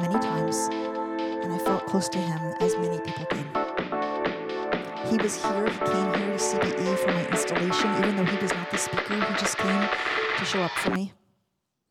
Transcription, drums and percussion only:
0.01 closed hi-hat
0.24 open hi-hat
0.38 closed hi-hat
0.48 closed hi-hat
0.71 open hi-hat
0.85 closed hi-hat
0.95 closed hi-hat
1.19 open hi-hat
1.32 closed hi-hat
1.42 closed hi-hat
1.66 open hi-hat
1.79 closed hi-hat
1.90 closed hi-hat
2.13 open hi-hat
2.27 closed hi-hat
2.37 closed hi-hat
2.60 open hi-hat
2.74 closed hi-hat
2.84 closed hi-hat
3.08 open hi-hat
3.21 closed hi-hat
3.31 kick, snare, closed hi-hat
3.55 open hi-hat
3.68 closed hi-hat
3.78 kick, snare, closed hi-hat
4.02 open hi-hat
4.16 closed hi-hat
4.26 kick, snare, closed hi-hat
4.49 open hi-hat
4.63 closed hi-hat
4.73 kick, snare, closed hi-hat
4.97 open hi-hat
5.10 closed hi-hat
5.20 kick, snare, closed hi-hat
5.44 open hi-hat
5.57 closed hi-hat
5.67 kick, snare, closed hi-hat
5.91 open hi-hat
6.05 closed hi-hat
6.15 kick, snare, closed hi-hat
6.38 open hi-hat
6.52 closed hi-hat
6.62 kick, snare, closed hi-hat
6.86 open hi-hat
6.99 closed hi-hat
7.09 kick, snare, closed hi-hat
7.33 snare, open hi-hat
7.46 closed hi-hat
7.56 kick, snare, closed hi-hat
7.80 snare, open hi-hat
7.94 closed hi-hat
8.04 kick, snare, closed hi-hat
8.27 snare, open hi-hat
8.41 closed hi-hat
8.51 kick, snare, closed hi-hat
8.75 snare, open hi-hat
8.88 closed hi-hat
8.98 kick, snare, closed hi-hat
9.12 snare
9.22 snare, open hi-hat
9.35 snare, closed hi-hat
9.45 kick, snare, closed hi-hat
9.59 snare, open hi-hat
9.69 snare, open hi-hat
9.83 snare, closed hi-hat
9.93 kick, snare, closed hi-hat
9.99 snare
10.06 snare
10.11 snare
10.16 snare, open hi-hat
10.23 snare
10.30 snare, closed hi-hat
10.35 snare
10.40 snare
10.54 snare
10.77 snare
10.87 kick, closed hi-hat, crash, shaker

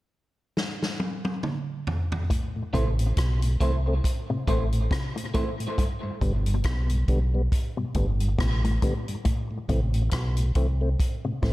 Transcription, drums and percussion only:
0.57 snare
0.82 snare
1.00 high tom
1.25 high tom
1.43 mid tom
1.87 floor tom
2.12 floor tom
2.30 kick, closed hi-hat
2.74 kick, closed hi-hat
2.99 closed hi-hat
3.17 kick, cross-stick, closed hi-hat
3.42 closed hi-hat
3.61 kick, closed hi-hat
4.04 kick, closed hi-hat
4.48 kick, closed hi-hat
4.72 closed hi-hat
4.91 kick, cross-stick, closed hi-hat
5.17 closed hi-hat
5.34 kick, closed hi-hat
5.60 closed hi-hat
5.78 kick, closed hi-hat
6.21 kick, closed hi-hat
6.46 closed hi-hat
6.64 kick, cross-stick, closed hi-hat
6.89 closed hi-hat
7.08 kick, closed hi-hat
7.52 kick, closed hi-hat
7.94 kick, closed hi-hat
8.20 closed hi-hat
8.39 kick, cross-stick, closed hi-hat
8.64 closed hi-hat
8.82 kick, closed hi-hat
9.08 closed hi-hat
9.25 kick, closed hi-hat
9.69 kick, closed hi-hat
9.94 closed hi-hat
10.11 kick, cross-stick, closed hi-hat
10.37 closed hi-hat
10.55 kick, closed hi-hat
11.00 kick, closed hi-hat
11.43 kick, cross-stick, open hi-hat

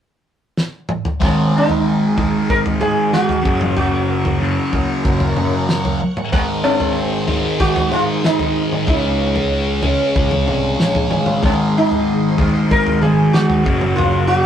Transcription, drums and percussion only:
0.58 snare
0.89 mid tom
1.05 floor tom
1.22 kick, floor tom
1.69 floor tom
2.18 kick, floor tom
2.50 kick
2.66 floor tom
2.81 mid tom
3.13 snare
3.29 floor tom
3.45 kick
3.61 mid tom
3.77 floor tom
4.25 floor tom
4.73 kick, floor tom
5.05 kick
5.20 floor tom
5.37 mid tom
5.69 snare
5.85 floor tom
6.17 mid tom
6.33 kick, floor tom
6.80 floor tom
7.28 floor tom
7.60 kick
7.76 floor tom
7.92 mid tom
8.24 snare
8.39 floor tom
8.72 mid tom
8.87 kick, floor tom
9.36 floor tom
9.83 floor tom
10.16 kick
10.31 floor tom
10.48 mid tom
10.80 snare
10.95 floor tom
11.11 mid tom
11.26 mid tom
11.43 kick, floor tom
11.91 floor tom
12.38 kick, floor tom
12.71 kick
12.87 floor tom
13.03 mid tom
13.34 snare
13.50 floor tom
13.66 kick
13.81 mid tom
13.98 floor tom

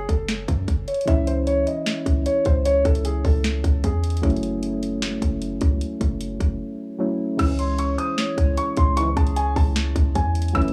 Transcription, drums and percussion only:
0.09 kick, closed hi-hat
0.28 snare, closed hi-hat
0.48 kick, closed hi-hat
0.68 kick, closed hi-hat
0.88 closed hi-hat
0.94 closed hi-hat
1.01 closed hi-hat
1.08 kick, closed hi-hat
1.27 closed hi-hat
1.47 closed hi-hat
1.67 closed hi-hat
1.86 snare, closed hi-hat
2.06 kick, closed hi-hat
2.26 closed hi-hat
2.45 kick, closed hi-hat
2.65 closed hi-hat
2.85 kick, closed hi-hat
2.95 closed hi-hat
3.05 closed hi-hat
3.25 kick, open hi-hat
3.44 snare, closed hi-hat
3.64 kick, closed hi-hat
3.84 kick, closed hi-hat
4.04 closed hi-hat
4.10 closed hi-hat
4.17 closed hi-hat
4.23 kick, closed hi-hat
4.30 closed hi-hat
4.36 closed hi-hat
4.43 closed hi-hat
4.63 closed hi-hat
4.83 closed hi-hat
5.02 snare, closed hi-hat
5.22 kick, closed hi-hat
5.42 closed hi-hat
5.61 kick, closed hi-hat
5.81 closed hi-hat
6.01 kick, closed hi-hat
6.21 closed hi-hat
6.40 kick, closed hi-hat
7.39 kick, closed hi-hat, crash
7.59 closed hi-hat
7.79 closed hi-hat
7.98 closed hi-hat
8.18 snare, closed hi-hat
8.38 kick, closed hi-hat
8.57 closed hi-hat
8.77 kick, closed hi-hat
8.97 closed hi-hat
9.17 kick, closed hi-hat
9.27 closed hi-hat
9.36 closed hi-hat
9.56 kick, open hi-hat
9.76 snare, closed hi-hat
9.96 kick, closed hi-hat
10.15 kick, closed hi-hat
10.35 closed hi-hat
10.42 closed hi-hat
10.48 closed hi-hat
10.55 kick, closed hi-hat
10.62 closed hi-hat
10.68 closed hi-hat

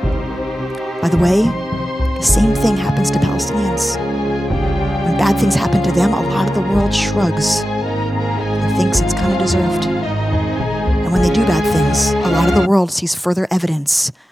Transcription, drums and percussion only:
0.03 taiko
1.16 taiko
1.45 taiko high
1.72 taiko high
2.00 taiko low
2.29 taiko
4.51 taiko
6.74 taiko
8.95 taiko
9.22 taiko low-mid
9.50 taiko low-mid
10.32 taiko low-mid
10.60 taiko mid
10.87 taiko low
11.15 taiko
11.43 taiko low-mid
11.70 taiko low-mid
12.53 taiko low-mid

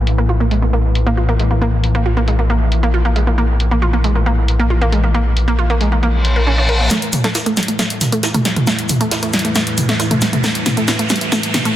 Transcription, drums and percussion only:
0.07 open hi-hat
0.51 open hi-hat
0.95 open hi-hat
1.39 open hi-hat
1.84 open hi-hat
2.28 open hi-hat
2.72 open hi-hat
3.16 open hi-hat
3.60 open hi-hat
4.04 open hi-hat
4.48 open hi-hat
4.92 open hi-hat
5.37 open hi-hat
5.81 open hi-hat
6.25 open hi-hat
6.69 open hi-hat
6.90 snare, closed hi-hat, shaker
7.02 closed hi-hat
7.13 mid tom, open hi-hat, shaker
7.24 snare, closed hi-hat
7.35 snare, closed hi-hat, shaker
7.46 closed hi-hat
7.57 snare, open hi-hat, shaker
7.63 closed hi-hat
7.68 closed hi-hat
7.79 snare, closed hi-hat, shaker
7.90 closed hi-hat
8.01 snare, mid tom, open hi-hat, shaker
8.12 closed hi-hat
8.23 snare, closed hi-hat, shaker
8.34 closed hi-hat, mid tom
8.45 snare, open hi-hat, shaker
8.56 closed hi-hat, mid tom
8.67 snare, closed hi-hat, shaker
8.79 closed hi-hat
8.89 mid tom, open hi-hat, shaker
9.01 closed hi-hat
9.11 snare, closed hi-hat, open hi-hat
9.23 closed hi-hat
9.33 snare, open hi-hat, shaker
9.39 closed hi-hat
9.45 closed hi-hat
9.55 snare, closed hi-hat, shaker
9.67 closed hi-hat
9.77 mid tom, open hi-hat, shaker
9.89 snare, closed hi-hat
9.99 snare, closed hi-hat, shaker
10.11 closed hi-hat, mid tom
10.21 snare, open hi-hat, shaker
10.33 closed hi-hat, mid tom
10.44 snare, closed hi-hat, shaker
10.55 closed hi-hat
10.66 snare, mid tom, open hi-hat, shaker
10.77 closed hi-hat
10.88 snare, closed hi-hat, shaker
10.99 closed hi-hat
11.09 snare, open hi-hat, shaker
11.16 closed hi-hat
11.21 closed hi-hat
11.32 snare, closed hi-hat, shaker
11.43 closed hi-hat
11.54 snare, mid tom, open hi-hat, shaker
11.65 closed hi-hat

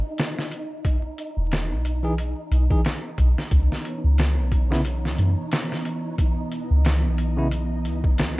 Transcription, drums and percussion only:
0.18 snare, closed hi-hat
0.38 snare
0.51 closed hi-hat
0.85 kick, closed hi-hat
1.18 closed hi-hat
1.52 snare, closed hi-hat
1.85 closed hi-hat
2.18 closed hi-hat
2.52 closed hi-hat
2.70 kick
2.85 snare, closed hi-hat
3.18 kick, closed hi-hat
3.38 snare
3.51 kick, closed hi-hat
3.72 snare
3.85 closed hi-hat
4.18 snare, closed hi-hat
4.52 kick, closed hi-hat
4.72 snare
4.85 closed hi-hat
5.05 snare
5.19 closed hi-hat
5.52 snare, closed hi-hat
5.72 snare
5.85 closed hi-hat
6.18 kick, closed hi-hat
6.52 closed hi-hat
6.85 snare, closed hi-hat
7.18 closed hi-hat
7.51 closed hi-hat
7.85 closed hi-hat
8.04 kick
8.18 snare, closed hi-hat

